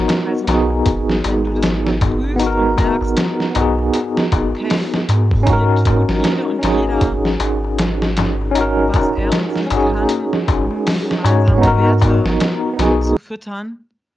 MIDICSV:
0, 0, Header, 1, 5, 480
1, 0, Start_track
1, 0, Key_signature, 5, "minor"
1, 0, Tempo, 769231
1, 1497, Time_signature, 4, 2, 24, 8
1, 8217, End_track
2, 0, Start_track
2, 0, Title_t, "Tine electric piano"
2, 0, Program_c, 0, 4
2, 0, Control_c, 0, 64, 127
2, 0, Note_on_c, 0, 59, 86
2, 0, Note_on_c, 0, 63, 76
2, 0, Note_on_c, 0, 66, 79
2, 0, Note_on_c, 0, 70, 94
2, 256, Note_off_c, 0, 59, 0
2, 267, Note_off_c, 0, 63, 0
2, 275, Note_on_c, 0, 59, 71
2, 277, Note_off_c, 0, 66, 0
2, 287, Note_off_c, 0, 70, 0
2, 296, Note_on_c, 0, 63, 67
2, 316, Note_on_c, 0, 66, 63
2, 336, Note_on_c, 0, 68, 75
2, 1463, Note_off_c, 0, 59, 0
2, 1473, Note_off_c, 0, 63, 0
2, 1474, Note_on_c, 0, 59, 82
2, 1483, Note_off_c, 0, 66, 0
2, 1493, Note_off_c, 0, 68, 0
2, 1495, Note_on_c, 0, 63, 78
2, 1516, Note_on_c, 0, 66, 78
2, 1539, Note_on_c, 0, 70, 94
2, 2182, Note_off_c, 0, 59, 0
2, 2189, Note_on_c, 0, 59, 70
2, 2193, Note_off_c, 0, 63, 0
2, 2203, Note_off_c, 0, 66, 0
2, 2211, Note_on_c, 0, 63, 70
2, 2214, Note_off_c, 0, 70, 0
2, 2230, Note_on_c, 0, 66, 67
2, 2251, Note_on_c, 0, 68, 85
2, 3380, Note_off_c, 0, 59, 0
2, 3390, Note_on_c, 0, 61, 88
2, 3391, Note_off_c, 0, 63, 0
2, 3400, Note_off_c, 0, 66, 0
2, 3406, Note_on_c, 0, 63, 76
2, 3410, Note_off_c, 0, 68, 0
2, 3426, Control_c, 0, 64, 0
2, 3428, Note_on_c, 0, 66, 78
2, 3450, Note_on_c, 0, 70, 100
2, 3543, Control_c, 0, 64, 127
2, 4100, Note_off_c, 0, 61, 0
2, 4108, Note_off_c, 0, 63, 0
2, 4112, Note_on_c, 0, 61, 75
2, 4119, Note_off_c, 0, 66, 0
2, 4129, Note_on_c, 0, 63, 66
2, 4130, Note_off_c, 0, 70, 0
2, 4148, Note_on_c, 0, 66, 64
2, 4169, Note_on_c, 0, 68, 81
2, 5301, Note_off_c, 0, 61, 0
2, 5309, Note_off_c, 0, 63, 0
2, 5312, Note_on_c, 0, 61, 92
2, 5319, Note_off_c, 0, 66, 0
2, 5330, Note_off_c, 0, 68, 0
2, 5333, Note_on_c, 0, 63, 79
2, 5351, Note_on_c, 0, 66, 77
2, 5370, Note_on_c, 0, 70, 94
2, 6021, Note_off_c, 0, 61, 0
2, 6032, Note_off_c, 0, 63, 0
2, 6032, Note_on_c, 0, 61, 72
2, 6041, Note_off_c, 0, 66, 0
2, 6050, Note_off_c, 0, 70, 0
2, 6052, Note_on_c, 0, 63, 62
2, 6071, Note_on_c, 0, 66, 65
2, 6094, Note_on_c, 0, 68, 78
2, 6985, Note_off_c, 0, 61, 0
2, 6995, Note_off_c, 0, 63, 0
2, 7005, Note_off_c, 0, 66, 0
2, 7006, Note_on_c, 0, 61, 73
2, 7016, Note_off_c, 0, 68, 0
2, 7017, Note_on_c, 0, 63, 70
2, 7023, Note_on_c, 0, 66, 65
2, 7033, Note_on_c, 0, 73, 82
2, 7225, Note_on_c, 0, 59, 84
2, 7228, Note_off_c, 0, 61, 0
2, 7234, Note_off_c, 0, 63, 0
2, 7236, Note_off_c, 0, 66, 0
2, 7242, Note_off_c, 0, 73, 0
2, 7247, Note_on_c, 0, 63, 81
2, 7265, Note_on_c, 0, 66, 82
2, 7266, Control_c, 0, 64, 0
2, 7284, Note_on_c, 0, 70, 95
2, 7385, Control_c, 0, 64, 127
2, 7937, Note_off_c, 0, 59, 0
2, 7947, Note_on_c, 0, 59, 74
2, 7949, Note_off_c, 0, 63, 0
2, 7958, Note_off_c, 0, 66, 0
2, 7966, Note_on_c, 0, 63, 69
2, 7967, Note_off_c, 0, 70, 0
2, 7985, Note_on_c, 0, 66, 66
2, 8003, Note_on_c, 0, 68, 83
2, 8217, Note_off_c, 0, 59, 0
2, 8217, Note_off_c, 0, 63, 0
2, 8217, Note_off_c, 0, 66, 0
2, 8217, Note_off_c, 0, 68, 0
2, 8217, End_track
3, 0, Start_track
3, 0, Title_t, "Sub bass"
3, 0, Program_c, 1, 38
3, 294, Note_on_c, 1, 35, 99
3, 512, Note_off_c, 1, 35, 0
3, 536, Note_on_c, 1, 32, 86
3, 753, Note_off_c, 1, 32, 0
3, 777, Note_on_c, 1, 32, 100
3, 1718, Note_off_c, 1, 32, 0
3, 1877, Note_on_c, 1, 32, 99
3, 1964, Note_off_c, 1, 32, 0
3, 2217, Note_on_c, 1, 35, 105
3, 2434, Note_off_c, 1, 35, 0
3, 2697, Note_on_c, 1, 32, 99
3, 2822, Note_off_c, 1, 32, 0
3, 3174, Note_on_c, 1, 44, 95
3, 3770, Note_off_c, 1, 44, 0
3, 3798, Note_on_c, 1, 32, 104
3, 3885, Note_off_c, 1, 32, 0
3, 4137, Note_on_c, 1, 32, 101
3, 4353, Note_off_c, 1, 32, 0
3, 4377, Note_on_c, 1, 32, 90
3, 4593, Note_off_c, 1, 32, 0
3, 4615, Note_on_c, 1, 32, 100
3, 5557, Note_off_c, 1, 32, 0
3, 5723, Note_on_c, 1, 32, 103
3, 5807, Note_off_c, 1, 32, 0
3, 6056, Note_on_c, 1, 32, 105
3, 6273, Note_off_c, 1, 32, 0
3, 6539, Note_on_c, 1, 32, 103
3, 6663, Note_off_c, 1, 32, 0
3, 7016, Note_on_c, 1, 44, 95
3, 7611, Note_off_c, 1, 44, 0
3, 7639, Note_on_c, 1, 32, 104
3, 7725, Note_off_c, 1, 32, 0
3, 7977, Note_on_c, 1, 35, 100
3, 8194, Note_off_c, 1, 35, 0
3, 8217, End_track
4, 0, Start_track
4, 0, Title_t, "Darbuka"
4, 51, Note_on_c, 9, 63, 52
4, 113, Note_off_c, 9, 63, 0
4, 203, Note_on_c, 9, 63, 23
4, 266, Note_off_c, 9, 63, 0
4, 304, Note_on_c, 9, 63, 82
4, 366, Note_off_c, 9, 63, 0
4, 438, Note_on_c, 9, 63, 34
4, 500, Note_off_c, 9, 63, 0
4, 538, Note_on_c, 9, 63, 44
4, 600, Note_off_c, 9, 63, 0
4, 685, Note_on_c, 9, 63, 23
4, 747, Note_off_c, 9, 63, 0
4, 777, Note_on_c, 9, 63, 84
4, 839, Note_off_c, 9, 63, 0
4, 918, Note_on_c, 9, 63, 36
4, 981, Note_off_c, 9, 63, 0
4, 1023, Note_on_c, 9, 63, 48
4, 1085, Note_off_c, 9, 63, 0
4, 1161, Note_on_c, 9, 63, 22
4, 1224, Note_off_c, 9, 63, 0
4, 1260, Note_on_c, 9, 63, 80
4, 1262, Note_on_c, 9, 64, 70
4, 1323, Note_off_c, 9, 63, 0
4, 1324, Note_off_c, 9, 64, 0
4, 1399, Note_on_c, 9, 63, 33
4, 1462, Note_off_c, 9, 63, 0
4, 1493, Note_on_c, 9, 63, 50
4, 1556, Note_off_c, 9, 63, 0
4, 1640, Note_on_c, 9, 63, 27
4, 1703, Note_off_c, 9, 63, 0
4, 1733, Note_on_c, 9, 63, 86
4, 1795, Note_off_c, 9, 63, 0
4, 1878, Note_on_c, 9, 63, 40
4, 1941, Note_off_c, 9, 63, 0
4, 1978, Note_on_c, 9, 63, 47
4, 2040, Note_off_c, 9, 63, 0
4, 2121, Note_on_c, 9, 63, 25
4, 2183, Note_off_c, 9, 63, 0
4, 2221, Note_on_c, 9, 63, 95
4, 2221, Note_on_c, 9, 64, 56
4, 2283, Note_off_c, 9, 63, 0
4, 2283, Note_off_c, 9, 64, 0
4, 2363, Note_on_c, 9, 63, 36
4, 2425, Note_off_c, 9, 63, 0
4, 2466, Note_on_c, 9, 63, 56
4, 2529, Note_off_c, 9, 63, 0
4, 2603, Note_on_c, 9, 63, 28
4, 2666, Note_off_c, 9, 63, 0
4, 2699, Note_on_c, 9, 63, 92
4, 2761, Note_off_c, 9, 63, 0
4, 2840, Note_on_c, 9, 63, 37
4, 2902, Note_off_c, 9, 63, 0
4, 2939, Note_on_c, 9, 63, 56
4, 3002, Note_off_c, 9, 63, 0
4, 3083, Note_on_c, 9, 63, 26
4, 3145, Note_off_c, 9, 63, 0
4, 3180, Note_on_c, 9, 63, 76
4, 3243, Note_off_c, 9, 63, 0
4, 3329, Note_on_c, 9, 63, 37
4, 3391, Note_off_c, 9, 63, 0
4, 3418, Note_on_c, 9, 63, 51
4, 3480, Note_off_c, 9, 63, 0
4, 3563, Note_on_c, 9, 63, 29
4, 3626, Note_off_c, 9, 63, 0
4, 3663, Note_on_c, 9, 63, 85
4, 3725, Note_off_c, 9, 63, 0
4, 3803, Note_on_c, 9, 63, 39
4, 3865, Note_off_c, 9, 63, 0
4, 3905, Note_on_c, 9, 63, 50
4, 3967, Note_off_c, 9, 63, 0
4, 4045, Note_on_c, 9, 63, 26
4, 4107, Note_off_c, 9, 63, 0
4, 4149, Note_on_c, 9, 63, 89
4, 4211, Note_off_c, 9, 63, 0
4, 4289, Note_on_c, 9, 63, 32
4, 4352, Note_off_c, 9, 63, 0
4, 4382, Note_on_c, 9, 63, 54
4, 4445, Note_off_c, 9, 63, 0
4, 4523, Note_on_c, 9, 63, 25
4, 4585, Note_off_c, 9, 63, 0
4, 4619, Note_on_c, 9, 63, 87
4, 4681, Note_off_c, 9, 63, 0
4, 4770, Note_on_c, 9, 63, 35
4, 4833, Note_off_c, 9, 63, 0
4, 4858, Note_on_c, 9, 63, 47
4, 4921, Note_off_c, 9, 63, 0
4, 5008, Note_on_c, 9, 63, 22
4, 5070, Note_off_c, 9, 63, 0
4, 5108, Note_on_c, 9, 63, 90
4, 5109, Note_on_c, 9, 64, 63
4, 5171, Note_off_c, 9, 63, 0
4, 5171, Note_off_c, 9, 64, 0
4, 5250, Note_on_c, 9, 63, 36
4, 5312, Note_off_c, 9, 63, 0
4, 5352, Note_on_c, 9, 63, 56
4, 5414, Note_off_c, 9, 63, 0
4, 5485, Note_on_c, 9, 63, 25
4, 5548, Note_off_c, 9, 63, 0
4, 5590, Note_on_c, 9, 63, 78
4, 5652, Note_off_c, 9, 63, 0
4, 5722, Note_on_c, 9, 63, 32
4, 5784, Note_off_c, 9, 63, 0
4, 5821, Note_on_c, 9, 63, 52
4, 5884, Note_off_c, 9, 63, 0
4, 5963, Note_on_c, 9, 63, 25
4, 6025, Note_off_c, 9, 63, 0
4, 6057, Note_on_c, 9, 64, 57
4, 6058, Note_on_c, 9, 63, 89
4, 6119, Note_off_c, 9, 64, 0
4, 6121, Note_off_c, 9, 63, 0
4, 6201, Note_on_c, 9, 63, 35
4, 6264, Note_off_c, 9, 63, 0
4, 6297, Note_on_c, 9, 63, 47
4, 6359, Note_off_c, 9, 63, 0
4, 6445, Note_on_c, 9, 63, 25
4, 6508, Note_off_c, 9, 63, 0
4, 6541, Note_on_c, 9, 63, 99
4, 6604, Note_off_c, 9, 63, 0
4, 6681, Note_on_c, 9, 63, 36
4, 6744, Note_off_c, 9, 63, 0
4, 6782, Note_on_c, 9, 63, 51
4, 6844, Note_off_c, 9, 63, 0
4, 6920, Note_on_c, 9, 63, 25
4, 6983, Note_off_c, 9, 63, 0
4, 7017, Note_on_c, 9, 63, 83
4, 7079, Note_off_c, 9, 63, 0
4, 7164, Note_on_c, 9, 63, 38
4, 7227, Note_off_c, 9, 63, 0
4, 7263, Note_on_c, 9, 63, 53
4, 7326, Note_off_c, 9, 63, 0
4, 7401, Note_on_c, 9, 63, 27
4, 7464, Note_off_c, 9, 63, 0
4, 7497, Note_on_c, 9, 63, 89
4, 7559, Note_off_c, 9, 63, 0
4, 7638, Note_on_c, 9, 63, 39
4, 7701, Note_off_c, 9, 63, 0
4, 7746, Note_on_c, 9, 63, 48
4, 7808, Note_off_c, 9, 63, 0
4, 7884, Note_on_c, 9, 63, 21
4, 7946, Note_off_c, 9, 63, 0
4, 7984, Note_on_c, 9, 63, 83
4, 8046, Note_off_c, 9, 63, 0
4, 8121, Note_on_c, 9, 63, 36
4, 8183, Note_off_c, 9, 63, 0
4, 8217, End_track
5, 0, Start_track
5, 0, Title_t, "Drums"
5, 56, Note_on_c, 9, 42, 77
5, 62, Note_on_c, 9, 38, 108
5, 118, Note_off_c, 9, 42, 0
5, 124, Note_off_c, 9, 38, 0
5, 296, Note_on_c, 9, 42, 63
5, 301, Note_on_c, 9, 38, 49
5, 358, Note_off_c, 9, 42, 0
5, 364, Note_off_c, 9, 38, 0
5, 534, Note_on_c, 9, 42, 80
5, 536, Note_on_c, 9, 36, 97
5, 596, Note_off_c, 9, 42, 0
5, 598, Note_off_c, 9, 36, 0
5, 683, Note_on_c, 9, 38, 42
5, 746, Note_off_c, 9, 38, 0
5, 775, Note_on_c, 9, 42, 62
5, 838, Note_off_c, 9, 42, 0
5, 1014, Note_on_c, 9, 42, 82
5, 1020, Note_on_c, 9, 38, 112
5, 1077, Note_off_c, 9, 42, 0
5, 1082, Note_off_c, 9, 38, 0
5, 1164, Note_on_c, 9, 38, 47
5, 1226, Note_off_c, 9, 38, 0
5, 1255, Note_on_c, 9, 42, 63
5, 1256, Note_on_c, 9, 36, 90
5, 1318, Note_off_c, 9, 36, 0
5, 1318, Note_off_c, 9, 42, 0
5, 1495, Note_on_c, 9, 42, 85
5, 1557, Note_off_c, 9, 42, 0
5, 1736, Note_on_c, 9, 36, 90
5, 1736, Note_on_c, 9, 42, 61
5, 1798, Note_off_c, 9, 36, 0
5, 1799, Note_off_c, 9, 42, 0
5, 1975, Note_on_c, 9, 42, 82
5, 1981, Note_on_c, 9, 38, 99
5, 2037, Note_off_c, 9, 42, 0
5, 2043, Note_off_c, 9, 38, 0
5, 2122, Note_on_c, 9, 38, 35
5, 2185, Note_off_c, 9, 38, 0
5, 2215, Note_on_c, 9, 42, 67
5, 2277, Note_off_c, 9, 42, 0
5, 2456, Note_on_c, 9, 42, 76
5, 2518, Note_off_c, 9, 42, 0
5, 2604, Note_on_c, 9, 38, 55
5, 2666, Note_off_c, 9, 38, 0
5, 2695, Note_on_c, 9, 42, 58
5, 2696, Note_on_c, 9, 36, 85
5, 2757, Note_off_c, 9, 42, 0
5, 2758, Note_off_c, 9, 36, 0
5, 2933, Note_on_c, 9, 46, 76
5, 2938, Note_on_c, 9, 38, 115
5, 2995, Note_off_c, 9, 46, 0
5, 3001, Note_off_c, 9, 38, 0
5, 3080, Note_on_c, 9, 38, 50
5, 3143, Note_off_c, 9, 38, 0
5, 3175, Note_on_c, 9, 42, 62
5, 3237, Note_off_c, 9, 42, 0
5, 3316, Note_on_c, 9, 36, 92
5, 3379, Note_off_c, 9, 36, 0
5, 3412, Note_on_c, 9, 42, 83
5, 3415, Note_on_c, 9, 36, 105
5, 3475, Note_off_c, 9, 42, 0
5, 3477, Note_off_c, 9, 36, 0
5, 3653, Note_on_c, 9, 42, 64
5, 3655, Note_on_c, 9, 36, 87
5, 3715, Note_off_c, 9, 42, 0
5, 3718, Note_off_c, 9, 36, 0
5, 3800, Note_on_c, 9, 38, 46
5, 3862, Note_off_c, 9, 38, 0
5, 3894, Note_on_c, 9, 42, 81
5, 3899, Note_on_c, 9, 38, 106
5, 3956, Note_off_c, 9, 42, 0
5, 3962, Note_off_c, 9, 38, 0
5, 4136, Note_on_c, 9, 42, 66
5, 4142, Note_on_c, 9, 38, 52
5, 4199, Note_off_c, 9, 42, 0
5, 4204, Note_off_c, 9, 38, 0
5, 4375, Note_on_c, 9, 42, 77
5, 4376, Note_on_c, 9, 36, 95
5, 4438, Note_off_c, 9, 42, 0
5, 4439, Note_off_c, 9, 36, 0
5, 4525, Note_on_c, 9, 38, 40
5, 4587, Note_off_c, 9, 38, 0
5, 4617, Note_on_c, 9, 42, 64
5, 4679, Note_off_c, 9, 42, 0
5, 4858, Note_on_c, 9, 42, 85
5, 4863, Note_on_c, 9, 38, 115
5, 4920, Note_off_c, 9, 42, 0
5, 4926, Note_off_c, 9, 38, 0
5, 5005, Note_on_c, 9, 38, 49
5, 5067, Note_off_c, 9, 38, 0
5, 5096, Note_on_c, 9, 42, 75
5, 5101, Note_on_c, 9, 38, 93
5, 5158, Note_off_c, 9, 42, 0
5, 5164, Note_off_c, 9, 38, 0
5, 5337, Note_on_c, 9, 42, 77
5, 5400, Note_off_c, 9, 42, 0
5, 5577, Note_on_c, 9, 42, 63
5, 5578, Note_on_c, 9, 36, 92
5, 5639, Note_off_c, 9, 42, 0
5, 5640, Note_off_c, 9, 36, 0
5, 5813, Note_on_c, 9, 42, 75
5, 5819, Note_on_c, 9, 38, 102
5, 5876, Note_off_c, 9, 42, 0
5, 5882, Note_off_c, 9, 38, 0
5, 5962, Note_on_c, 9, 38, 33
5, 6025, Note_off_c, 9, 38, 0
5, 6055, Note_on_c, 9, 42, 61
5, 6118, Note_off_c, 9, 42, 0
5, 6295, Note_on_c, 9, 42, 73
5, 6357, Note_off_c, 9, 42, 0
5, 6445, Note_on_c, 9, 38, 55
5, 6508, Note_off_c, 9, 38, 0
5, 6539, Note_on_c, 9, 36, 89
5, 6539, Note_on_c, 9, 42, 58
5, 6601, Note_off_c, 9, 36, 0
5, 6601, Note_off_c, 9, 42, 0
5, 6780, Note_on_c, 9, 46, 78
5, 6785, Note_on_c, 9, 38, 106
5, 6842, Note_off_c, 9, 46, 0
5, 6848, Note_off_c, 9, 38, 0
5, 6931, Note_on_c, 9, 38, 50
5, 6994, Note_off_c, 9, 38, 0
5, 7023, Note_on_c, 9, 42, 64
5, 7086, Note_off_c, 9, 42, 0
5, 7162, Note_on_c, 9, 36, 95
5, 7224, Note_off_c, 9, 36, 0
5, 7260, Note_on_c, 9, 36, 100
5, 7260, Note_on_c, 9, 42, 80
5, 7322, Note_off_c, 9, 36, 0
5, 7322, Note_off_c, 9, 42, 0
5, 7499, Note_on_c, 9, 36, 88
5, 7501, Note_on_c, 9, 42, 64
5, 7562, Note_off_c, 9, 36, 0
5, 7564, Note_off_c, 9, 42, 0
5, 7647, Note_on_c, 9, 38, 50
5, 7710, Note_off_c, 9, 38, 0
5, 7739, Note_on_c, 9, 42, 82
5, 7745, Note_on_c, 9, 38, 112
5, 7802, Note_off_c, 9, 42, 0
5, 7807, Note_off_c, 9, 38, 0
5, 7981, Note_on_c, 9, 42, 64
5, 7986, Note_on_c, 9, 38, 49
5, 8043, Note_off_c, 9, 42, 0
5, 8049, Note_off_c, 9, 38, 0
5, 8217, End_track
0, 0, End_of_file